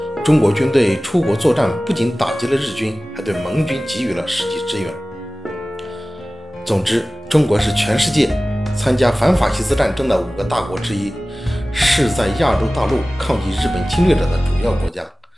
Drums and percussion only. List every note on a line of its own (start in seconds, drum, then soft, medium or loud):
7.59 cajon bass medium
7.94 cajon slap soft
8.29 cajon bass medium
8.66 cajon slap medium
9.00 cajon slap soft
9.35 cajon bass medium
9.70 cajon bass medium
10.05 cajon slap soft
10.41 cajon slap soft
10.77 cajon slap medium
11.11 cajon slap soft
11.46 cajon bass medium
11.82 cajon bass medium
12.17 cajon slap soft
12.52 cajon bass medium
12.89 cajon slap medium
13.23 cajon slap soft
13.58 cajon bass medium
13.93 cajon bass medium
14.28 cajon slap soft
14.64 cajon slap soft
14.65 cajon slap soft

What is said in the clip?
中国军队出国作战，不仅打击了日军，还对盟军给予了实际支援。总之，中国是全世界参加反法西斯战争的五个大国之一，是在亚洲大陆抗击日本侵略者的主要国家。